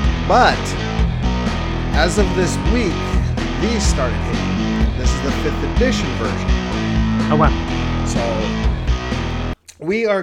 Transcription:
<<
  \new Staff \with { instrumentName = "Overdriven electric guitar" } { \clef bass \time 4/4 \key e \major \tempo 4 = 126 <e, b, e>4 <fis, cis fis>8 <a, e a>8 <e, b,>8 <b, fis b>8 <e, b, e>4 | <gis, dis gis>8 <fis, cis fis>4 <e, b, e>8 <fis, cis fis>8 <e, b,>8 <e, b, e>8 <cis gis cis'>8 | <e, b, e>4 <fis, cis fis>8 <a, e a>8 <e, b,>8 <b, fis b>8 <e, b, e>4 | <gis, dis gis>8 <fis, cis fis>4 <b, fis b>8 <a, e a>4. <e, b, e>8 |
<e, b, e>4 <fis, cis fis>8 <a, e a>8 <e, b,>8 <b, fis b>8 <e, b, e>4 | }
  \new Staff \with { instrumentName = "Fingered electric bass" } { \clef bass \time 4/4 \key e \major e,,4 fis,,8 a,,8 e,,8 b,,8 e,,4 | gis,,8 fis,,4 e,,8 fis,,8 e,,8 e,,8 cis,8 | e,,4 fis,,8 a,,8 e,,8 b,,8 e,,4 | gis,,8 fis,,4 b,,8 a,,4. e,,8 |
e,,4 fis,,8 a,,8 e,,8 b,,8 e,,4 | }
  \new DrumStaff \with { instrumentName = "Drums" } \drummode { \time 4/4 <cymc bd>4 <cymc sn>4 <cymc bd>8 bd8 <cymc sn>4 | <cymc bd>8 bd8 <cymc sn>8 bd8 cymc8 bd8 <cymc sn>4 | <cymc bd>4 <cymc sn>4 <cymc bd>8 bd8 <cymc sn>4 | <cymc bd>4 <cymc sn>8 bd8 cymc8 bd8 <cymc sn>8 bd8 |
cymc4 <cymc sn>4 <cymc bd>8 bd8 <cymc sn>4 | }
>>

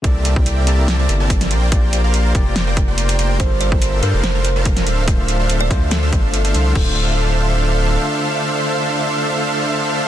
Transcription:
<<
  \new Staff \with { instrumentName = "Kalimba" } { \time 4/4 \key d \minor \tempo 4 = 143 r1 | r1 | c''8 d''8. r16 bes'8 c''8. r4 r16 | r4 r16 d''8. a'8. r4 r16 |
a'1~ | a'1 | }
  \new Staff \with { instrumentName = "Supersaw synth" } { \time 4/4 \key d \minor <c' g' bes' d'' e'' a''>8. c'8. <c' g' bes' d'' e'' a''>8. <c' g' bes' d'' e'' a''>16 r16 <c' g' bes' d'' e'' a''>8. <bes bes' c'' d'' g''>8 | r8. <bes bes' c'' d'' f''>8. r8. <bes bes' c'' d'' g''>16 r16 <bes bes' c'' d'' g''>8. <bes bes' c'' d'' g''>8 | g8. <g d' a' bes' c'' e''>8. <g d' a' bes' c'' f''>8. <g d' a' bes' c'' f''>16 r16 <g d' a' bes' c'' f''>8. <d' a' c'' e'' f''>8 | c''8. <d' a' c'' e'' f''>8. <e'' f''>8. <d' a' c'' e'' f''>16 r8. <d' a' c'' e'' f''>8. |
r1 | r1 | }
  \new Staff \with { instrumentName = "Tine electric piano" } { \time 4/4 \key d \minor <c bes e' a' d''>4. <c bes e' a' d''>2 r8 | <bes f' g' d''>4. <bes f' g' d''>2~ <bes f' g' d''>8 | <g f' a' bes' c''>4. <g f' a' bes' c''>2 r8 | <d a f' c''>4. <d a f' c''>2~ <d a f' c''>8 |
<d a f' c''>1~ | <d a f' c''>1 | }
  \new Staff \with { instrumentName = "Sub bass" } { \clef bass \time 4/4 \key d \minor c,2~ c,8 g,,4 bes,,8~ | bes,,4. f,,2~ f,,8 | g,,4. g,16 f,,4.~ f,,16 d,,8~ | d,,4. d,4 g,,4 c,8 |
d,,2. r4 | r1 | }
  \new DrumStaff \with { instrumentName = "Drums" } \drummode { \time 4/4 <hh bd>8 hh16 bd16 hh8 hh8 <hh sn>8 hh8 <hh bd>16 <hh sn>16 hh8 | <hh bd>8 hh8 hh8 <hh bd>8 <hh sn>8 <hh bd>8 hh16 hh16 hh8 | <hh bd>8 hh16 bd16 hh8 hh8 <hh sn>8 hh8 <hh bd>16 <hh sn>16 hh8 | <hh bd>8 hh8 hh8 <hh bd>8 <hh sn>8 <hh bd>8 hh16 hh16 hh8 |
<cymc bd>4 r4 r4 r4 | r4 r4 r4 r4 | }
>>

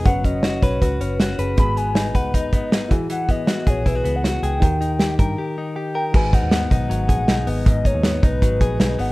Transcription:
<<
  \new Staff \with { instrumentName = "Soft synth lead" } { \time 4/4 \key gis \minor \tempo 4 = 158 fis''8 dis''4 cis''8 b'8 b'8 r4 | b''8 gis''4 fis''8 dis''8 dis''8 r4 | fis''8 dis''4 cis''8 b'8. fis''8. g''8~ | g''2. r8 g''8 |
gis''8 fis''4 fis''2 dis''8 | dis''8 cis''4 b'2 fis''8 | }
  \new Staff \with { instrumentName = "Reed electric piano" } { \time 4/4 \key gis \minor << { r1 | r1 | r1 | r2. g''8 g''8 |
r1 | r1 | } \\ { <cis' fis' b'>2.~ <cis' fis' b'>8 <cis' fis' gis'>8 | <b fis' gis'>2.~ <b fis' gis'>8 <e' fis' gis'>8~ | <e' fis' gis'>1 | <dis' g' ais'>1 |
<fis' gis' b'>1~ | <fis' gis' b'>1 | } >> }
  \new Staff \with { instrumentName = "Clean electric guitar" } { \time 4/4 \key gis \minor fis8 cis'8 fis'8 b'8 fis'8 cis'8 fis'8 b'8 | gis,8 b8 dis'8 b'8 dis'8 b8 dis'8 e8 | e8 b8 fis'8 gis'8 e'16 fis'16 b8 fis'8 gis'8 | dis8 dis'8 g'8 ais'8 g'8 dis'8 g'8 ais'8 |
gis,8 dis'8 b8 dis'8 fis8 gis'8 dis'8 b8 | gis,8 dis'8 b8 dis'8 fis8 gis'8 dis'8 b8 | }
  \new Staff \with { instrumentName = "Picked electric bass" } { \clef bass \time 4/4 \key gis \minor fis,,4. b,,8 cis,8 fis,,4 fis,,8 | gis,,4. cis,8 dis,8 gis,,4 e,,8~ | e,,4. ais,,8 b,,8 cis,4 cis,8 | dis,4. g,8 r2 |
gis,,8. dis,8. b,,8 gis,,8 ais,,8 b,,8 gis,,8 | gis,,8. dis,8. b,,8 gis,,8 ais,,8 b,,8 gis,,8 | }
  \new DrumStaff \with { instrumentName = "Drums" } \drummode { \time 4/4 <hh bd>8 <hh bd>8 <hh sn>8 <hh bd>8 <hh bd>8 hh8 <hh sn>8 hh8 | <hh bd>8 hh8 <hh sn>8 <hh bd>8 <hh bd>8 <hh bd>8 <hh sn>8 <hh bd>8 | hh8 <hh bd>8 <hh sn>8 <hh bd>8 <hh bd>8 hh8 <hh sn>8 hh8 | <hh bd>8 hh8 <hh sn>8 <hh bd>8 r4 r4 |
<cymc bd>8 <hh bd>8 <hh sn>8 <hh bd>8 hh8 <hh bd>8 <hh sn>8 hho8 | <hh bd>8 <hh bd>8 <hh sn>8 <hh bd>8 <hh bd>8 <hh bd>8 <hh sn>8 hho8 | }
>>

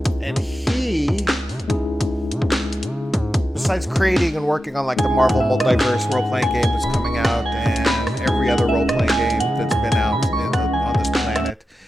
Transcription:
<<
  \new Staff \with { instrumentName = "Synth bell" } { \time 4/4 \key cis \minor \tempo 4 = 146 r1 | r1 | r1 | gis''8 fis''8 e''8 dis''8 gis''8. fis''8. gis''8 |
gis''8 b''8 cis'''8 fis''8 gis''4 b''4 | gis''8 fis''8 e''8 dis''8 gis''8. fis''8. gis''8 | gis''8 b''8 cis'''8 fis''8 gis''4 fis''8 e''8 | }
  \new Staff \with { instrumentName = "Tine electric piano" } { \time 4/4 \key cis \minor <gis cis' dis' e' gis'>1 | <gis cis' dis' e' gis'>1~ | <gis cis' dis' e' gis'>1 | <gis cis' dis' e' gis'>1~ |
<gis cis' dis' e' gis'>1 | <gis cis' dis' e' gis'>1~ | <gis cis' dis' e' gis'>1 | }
  \new Staff \with { instrumentName = "Ambient pad" } { \time 4/4 \key cis \minor r1 | r1 | r1 | <e cis' dis''>1~ |
<e cis' dis''>1~ | <e cis' dis''>1~ | <e cis' dis''>1 | }
  \new Staff \with { instrumentName = "808-style bass" } { \clef bass \time 4/4 \key cis \minor cis,8 cis16 cis,8. cis,4 cis,4 cis16 cis,16 | cis,8. cis,8. cis16 cis,4 cis8. gis,8 | cis,8 cis16 cis,8 cis16 cis,8 r2 | cis,8. gis,8. cis16 gis,4.~ gis,16 cis,8 |
cis,8 cis16 cis,8. cis,4 cis,4 cis16 cis,16 | cis,8. cis,8. cis16 cis,4 cis8. gis,8 | cis,8 cis16 cis,8 cis16 cis,4 cis,4 dis,16 cis,16 | }
  \new DrumStaff \with { instrumentName = "Drums" } \drummode { \time 4/4 <hh bd>8. <hh bd>16 r8 <hh bd sn>8 r8 bd16 hh16 <hc sn>8 hho16 hh16 | <hh bd>8. <hh bd>16 r8 hh16 bd16 <hc hh sn>8 hh16 hh16 r8 <hh bd>8 | <hh bd>8. <hh bd>16 r8 <hh bd>8 <bd sn>4 r4 | <hh bd>8. <hh bd>16 r8 <hh ss>16 bd16 <hc hh sn>8 hh16 hh16 r8 <hh bd ss>8 |
<hh bd>8. <hh bd>16 r8 <hh bd ss sn>8 r8 bd16 hh16 <hc sn>8 <hho ss>16 hh16 | <hh bd>8. <hh bd>16 r8 <hh ss>16 bd16 <hc hh sn>8 hh16 hh16 r8 <hh bd ss>8 | <hh bd>8. <hh bd>16 r8 <hh bd ss>8 r8 bd16 hh16 <hc sn>8 <hh ss>16 hh16 | }
>>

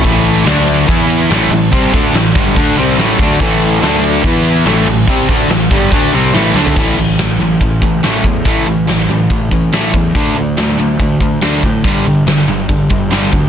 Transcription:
<<
  \new Staff \with { instrumentName = "Distorted electric guitar" } { \clef bass \time 4/4 \key d \major \tempo 4 = 142 <a, e a>4 <d a d'>4 <e b e'>4 <a, e a>8 <a, e>8 | <c g c'>8 <d a d'>8 <a, e>8 <g, d g>8 <d a d'>8 <c g c'>8 <a, e a>8 <d a d'>8 | <a, e a>4 <d a d'>4 <e b e'>4 <a, e a>8 <a, e>8 | <c g c'>8 <d a d'>8 <a, e>8 <g, d g>8 <d a d'>8 <c g c'>8 <a, e a>8 <d a d'>8 |
r1 | r1 | r1 | r1 | }
  \new Staff \with { instrumentName = "Overdriven electric guitar" } { \clef bass \time 4/4 \key d \major <a, e a>4 <d a d'>4 <e b e'>4 <a, e a>8 <a, e>8 | <c g c'>8 <d a d'>8 <a, e>8 <g, d g>8 <d a d'>8 <c g c'>8 <a, e a>8 <d a d'>8 | <a, e a>4 <d a d'>4 <e b e'>4 <a, e a>8 <a, e>8 | <c g c'>8 <d a d'>8 <a, e>8 <g, d g>8 <d a d'>8 <c g c'>8 <a, e a>8 <d a d'>8 |
<a, e a>8 <a, e>8 <a, e>8 <a, e>8 <a, e>8 <a, e>8 <a, e a>8 <a, e>8 | <a, e a>8 <a, e>8 <a, e>8 <a, e>8 <a, e>8 <a, e>8 <a, e a>8 <a, e>8 | <d a d'>8 <d a>8 <d a>8 <d a>8 <d a>8 <d a>8 <d a d'>8 <d a>8 | <g, d g>8 <g, d>8 <g, d>8 <g, d>8 <g, d>8 <g, d>8 <g, d g>8 <g, d>8 | }
  \new Staff \with { instrumentName = "Overdriven electric guitar" } { \clef bass \time 4/4 \key d \major <a, e a>4 <d a d'>4 <e b e'>4 <a, e a>8 <a, e>8 | <c g c'>8 <d a d'>8 <a, e>8 <g, d g>8 <d a d'>8 <c g c'>8 <a, e a>8 <d a d'>8 | <a, e a>4 <d a d'>4 <e b e'>4 <a, e a>8 <a, e>8 | <c g c'>8 <d a d'>8 <a, e>8 <g, d g>8 <d a d'>8 <c g c'>8 <a, e a>8 <d a d'>8 |
<a, e a>8 <a, e>8 <a, e>8 <a, e>8 <a, e>8 <a, e>8 <a, e a>8 <a, e>8 | <a, e a>8 <a, e>8 <a, e>8 <a, e>8 <a, e>8 <a, e>8 <a, e a>8 <a, e>8 | <d a d'>8 <d a>8 <d a>8 <d a>8 <d a>8 <d a>8 <d a d'>8 <d a>8 | <g, d g>8 <g, d>8 <g, d>8 <g, d>8 <g, d>8 <g, d>8 <g, d g>8 <g, d>8 | }
  \new Staff \with { instrumentName = "Picked electric bass" } { \clef bass \time 4/4 \key d \major a,,4 d,4 e,4 a,,8 a,,8 | c,8 d,8 a,,8 g,,8 d,8 c,8 a,,8 d,8 | a,,4 d,4 e,4 a,,8 a,,8 | c,8 d,8 a,,8 g,,8 d,8 c,8 a,,8 d,8 |
a,,8 a,,8 a,,8 a,,8 a,,8 a,,8 a,,8 e,8 | a,,8 a,,8 a,,8 a,,8 a,,8 a,,8 a,,8 e,8 | d,8 d,8 d,8 d,8 d,8 d,8 d,8 a,8 | g,,8 g,,8 g,,8 g,,8 g,,8 g,,8 g,,8 d,8 | }
  \new DrumStaff \with { instrumentName = "Drums" } \drummode { \time 4/4 <cymc bd cymr>8 cymr8 <cymr sn>8 cymr8 <bd cymr>8 cymr8 <cymr sn>8 cymr8 | <bd cymr>8 <bd cymr>8 <cymr sn>8 <bd cymr>8 <bd cymr>8 cymr8 <cymr sn>8 <bd cymr>8 | <bd cymr>8 cymr8 <cymr sn>8 cymr8 <bd cymr>8 cymr8 <cymr sn>8 cymr8 | <bd cymr>8 <bd cymr>8 <cymr sn>8 <bd cymr>8 <bd cymr>8 cymr8 <cymr sn>8 sn16 tomfh16 |
<cymc bd>8 hh8 <hh sn>8 hh8 <hh bd>8 <hh bd>8 <hh sn>8 <hh bd>8 | <hh bd>8 hh8 <hh sn>16 sn16 hh8 <hh bd>8 <hh bd>8 <hh sn>8 <hh bd>8 | <hh bd>8 hh8 <hh sn>8 hh8 <hh bd>8 <hh bd>8 <hh sn>8 <hh bd sn>8 | <hh bd>8 hh8 <hh sn>16 sn16 hh8 <hh bd>8 <hh bd>8 <hh sn>8 <hh bd>8 | }
>>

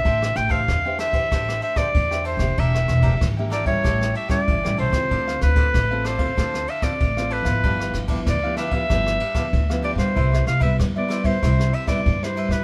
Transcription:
<<
  \new Staff \with { instrumentName = "Clarinet" } { \time 4/4 \key c \major \tempo 4 = 95 e''8 g''16 f''8. e''4 e''16 d''8. c''8 | e''4 r8 d''16 des''8. e''16 d''8. c''8~ | c''8 b'4 c''4 e''16 d''8. b'8~ | b'8 r8 d''8 e''2 d''16 c''16~ |
c''8 f''16 e''8 d''8 c''8. e''16 d''8 c''8 b'16 | }
  \new Staff \with { instrumentName = "Cavaquinho" } { \time 4/4 \key c \major <a' c'' e'' g''>16 <c'' e'' g''>8 <a' c'' e'' g''>16 r16 <c'' e'' g''>16 <a' c'' e'' g''>16 <c'' e'' g''>16 <a' c'' e'' g''>8 <a' c'' e'' g''>16 <a' c'' e'' g''>16 r16 <c'' e'' g''>16 <a' c'' e'' g''>16 <c'' e'' g''>16 | <d' bes' e'' g''>16 <bes' e'' g''>8 <d' bes' e'' g''>16 r16 <bes' e'' g''>16 <d' bes' e'' g''>16 <bes' e'' g''>16 <g' a' cis'' g''>8 <g' a' cis'' g''>16 <g' a' cis'' g''>16 r16 <a' cis'' g''>16 <g' a' cis'' g''>16 <a' cis'' g''>16 | <d' a' c'' f''>16 <a' c'' f''>8 <d' a' c'' f''>16 r16 <a' c'' f''>16 <d' a' c'' f''>16 <a' c'' f''>16 <d' a' c'' f''>8 <d' a' c'' f''>16 <d' a' c'' f''>16 r16 <a' c'' f''>16 <d' a' c'' f''>16 <a' c'' f''>16 | <d' g' b' f''>16 <g' f''>8 <d' g' b' f''>16 r16 <g' b' f''>16 <d' g' b' f''>16 <g' b' f''>16 <d' g' b'>8 <d' g' b' f''>16 <d' g' b' f''>16 r16 <g' b' f''>16 <d' g' b' f''>16 <g' b' f''>16 |
<e' b' c'' e''>16 <b' c'' e''>8 <e' b' c'' e''>16 r16 <b' c'' e''>16 <e' b' c'' e''>16 <b' c'' e''>16 <e' c'' e''>8 <e' b' c'' e''>16 <e' b' c'' e''>16 r16 <b' c'' e''>16 <e' b' c'' e''>16 <b' c'' e''>16 | }
  \new Staff \with { instrumentName = "Nylon-string guitar" } { \time 4/4 \key c \major << { <d' g' c''>8. <d' g' c''>8 <d' g' c''>8 <d' g' c''>16 <d' g' c''>8. <d' g' c''>8 <d' g' c''>8 <bes d' g'>16~ | <bes d' g'>8. <bes d' g'>8 <bes d' g'>8 <g des' e'>4 <g cis' e'>8 <g cis' e'>8 <c' f' a'>16~ | <c' f' a'>8. <c' f' a'>8 <c' f' a'>8 <c' f' a'>16 <c' f' a'>8 r16 <c' f' a'>8 <c' f' a'>8 <f b e'>16~ | <f b e'>8. <f b e'>8 <f b e'>8 <f b e'>16 <f b e'>8 r16 <f b e'>8 <f b e'>8 <g e'>16~ |
<g e'>8. <g b e'>8 <g b e'>8 <g b e'>16 <g e'>8. <g b e'>8 <g e'>8. | } \\ { a4 e4 a4 e4 | e4 e4 a,4 e4 | d4 a,4 d4 a,4 | g,4 d4 g,4 d4 |
c4 g,4 c4 g,4 | } >> }
  \new Staff \with { instrumentName = "Upright bass" } { \clef bass \time 4/4 \key c \major a,,8 a,,8 e,4 a,,8 r8 e,8. f,,16 | e,,8 e,,8 aes,,4 a,,8 r8 g,,16 a,,16 b,,16 cis,16 | d,8 d,8 a,,4 d,8 r8 a,,8. aes,,16 | g,,8 g,,8 d,4 g,,8 r8 d,8. g,16 |
c,8 c,8 g,4 c,8 r8 g,8. g,16 | }
  \new DrumStaff \with { instrumentName = "Drums" } \drummode { \time 4/4 <bd cymr>16 ss16 <cymr ss>16 <bd cymr>16 <bd cymr ss>8 <cymr ss>16 <bd cymr>16 <bd cymr ss>16 ss16 cymr16 <bd cymr ss>16 <bd cymr>16 ss16 cymr16 <bd cymr ss>16 | <bd cymr>16 ss16 <cymr ss>16 <bd cymr>16 <bd cymr ss>8 <cymr ss>16 <bd cymr>16 <bd cymr ss>16 ss16 cymr16 <bd cymr ss>16 <bd cymr>16 ss16 cymr16 <bd cymr ss>16 | <bd cymr>16 ss16 <cymr ss>16 <bd cymr>16 <bd cymr ss>8 <cymr ss>16 <bd cymr>16 <bd cymr ss>16 ss16 cymr16 <bd cymr ss>16 <bd cymr>16 ss16 cymr16 <bd cymr ss>16 | <bd cymr>16 ss16 <cymr ss>16 <bd cymr>16 <bd cymr ss>8 <cymr ss>16 <bd cymr>16 <bd cymr ss>16 ss16 cymr16 <bd cymr ss>16 <bd cymr>16 ss16 cymr16 <bd cymr ss>16 |
<bd cymr>16 ss16 <cymr ss>16 <bd cymr>16 <bd cymr ss>8 <cymr ss>16 <bd cymr>16 <bd cymr ss>16 ss16 cymr16 <bd cymr ss>16 <bd cymr>16 ss16 cymr16 <bd cymr ss>16 | }
>>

